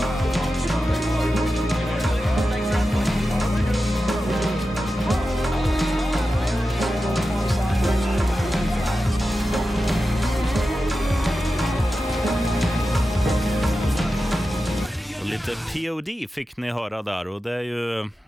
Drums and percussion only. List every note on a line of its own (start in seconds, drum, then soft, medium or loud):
0.00 closed hi-hat medium
0.00 darbuka tek loud
0.20 kick medium
0.20 darbuka tek soft
0.34 snare loud
0.34 closed hi-hat medium
0.34 darbuka tek medium
0.54 closed hi-hat soft
0.54 darbuka tek soft
0.67 snare medium
0.67 closed hi-hat medium
0.67 darbuka tek medium
0.88 kick medium
0.88 darbuka tek soft
1.02 closed hi-hat medium
1.02 darbuka tek medium
1.24 darbuka tek soft
1.36 closed hi-hat medium
1.36 darbuka tek medium
1.56 closed hi-hat soft
1.56 darbuka tek soft
1.69 snare loud
1.69 closed hi-hat medium
1.69 darbuka tek medium
1.91 darbuka tek soft
2.04 kick loud
2.04 closed hi-hat medium
2.04 darbuka tek loud
2.24 kick loud
2.24 darbuka tek soft
2.38 kick loud
2.38 closed hi-hat medium
2.38 darbuka tek soft
2.60 darbuka tek soft
2.72 kick loud
2.72 closed hi-hat medium
2.72 darbuka tek loud
2.92 kick medium
2.92 darbuka tek soft
3.05 snare loud
3.05 closed hi-hat medium
3.05 darbuka tek medium
3.28 darbuka tek soft
3.40 closed hi-hat medium
3.40 darbuka tek medium
3.60 kick medium
3.60 darbuka tek soft
3.74 open hi-hat medium
3.74 darbuka tek medium
3.95 darbuka tek soft
4.08 closed hi-hat medium
4.08 darbuka tek loud
4.29 snare medium
4.29 darbuka tek soft
4.42 snare loud
4.42 closed hi-hat medium
4.42 darbuka tek medium
4.63 darbuka tek soft
4.76 closed hi-hat medium
4.76 darbuka tek medium
4.97 snare soft
4.97 darbuka tek soft
5.10 kick loud
5.10 closed hi-hat medium
5.10 darbuka tek soft
5.32 darbuka tek soft
5.44 closed hi-hat medium
5.44 darbuka tek loud
5.65 kick medium
5.65 darbuka tek soft
5.78 snare loud
5.78 closed hi-hat medium
5.78 darbuka tek medium
5.99 closed hi-hat soft
5.99 darbuka tek soft
6.13 snare medium
6.13 closed hi-hat medium
6.13 darbuka tek medium
6.33 kick medium
6.33 darbuka tek soft
6.47 closed hi-hat medium
6.47 darbuka tek medium
6.67 darbuka tek soft
6.82 closed hi-hat medium
6.82 darbuka tek loud
7.02 closed hi-hat soft
7.02 darbuka tek soft
7.16 snare loud
7.16 closed hi-hat medium
7.16 darbuka tek medium
7.37 darbuka tek soft
7.50 kick loud
7.50 closed hi-hat medium
7.50 darbuka tek medium
7.70 kick loud
7.70 darbuka tek soft
7.84 kick loud
7.84 closed hi-hat medium
7.84 darbuka tek medium
8.05 darbuka tek soft
8.18 kick loud
8.18 closed hi-hat medium
8.18 darbuka tek medium
8.38 kick medium
8.38 darbuka tek soft
8.52 snare loud
8.52 closed hi-hat medium
8.52 darbuka tek medium
8.73 darbuka tek soft
8.86 closed hi-hat medium
8.86 darbuka tek medium
9.06 kick medium
9.06 darbuka tek soft
9.20 open hi-hat medium
9.20 darbuka tek medium
9.40 darbuka tek soft
9.54 closed hi-hat medium
9.54 darbuka tek medium
9.75 snare medium
9.75 darbuka tek soft
9.88 snare loud
9.88 closed hi-hat medium
9.88 darbuka tek medium
10.09 darbuka tek soft
10.22 closed hi-hat medium
10.22 darbuka tek medium
10.43 snare soft
10.43 darbuka tek soft
10.56 kick loud
10.56 closed hi-hat medium
10.56 darbuka tek soft
10.77 darbuka tek soft
10.90 closed hi-hat medium
10.90 darbuka tek loud
11.10 kick medium
11.10 darbuka tek soft
11.24 snare loud
11.24 closed hi-hat medium
11.24 darbuka tek medium
11.45 closed hi-hat soft
11.45 darbuka tek soft
11.59 snare medium
11.59 closed hi-hat medium
11.59 darbuka tek medium
11.78 kick medium
11.78 darbuka tek soft
11.92 closed hi-hat loud
11.92 darbuka tek soft
12.13 darbuka tek soft
12.27 closed hi-hat medium
12.27 darbuka tek medium
12.47 closed hi-hat soft
12.47 darbuka tek soft
12.61 snare loud
12.61 closed hi-hat medium
12.61 darbuka tek medium
12.82 darbuka tek soft
12.95 kick loud
12.95 closed hi-hat medium
12.95 darbuka tek medium
13.15 kick loud
13.15 darbuka tek soft
13.29 kick loud
13.29 closed hi-hat medium
13.29 darbuka tek soft
13.50 darbuka tek soft
13.63 kick loud
13.63 closed hi-hat medium
13.63 darbuka tek loud
13.83 kick medium
13.83 darbuka tek soft
13.97 snare loud
13.97 closed hi-hat medium
13.97 darbuka tek medium
14.19 darbuka tek soft
14.31 snare loud
14.31 closed hi-hat medium
14.31 darbuka tek medium
14.51 closed hi-hat soft
14.51 darbuka tek soft
14.66 snare medium
14.66 closed hi-hat medium
14.66 darbuka tek medium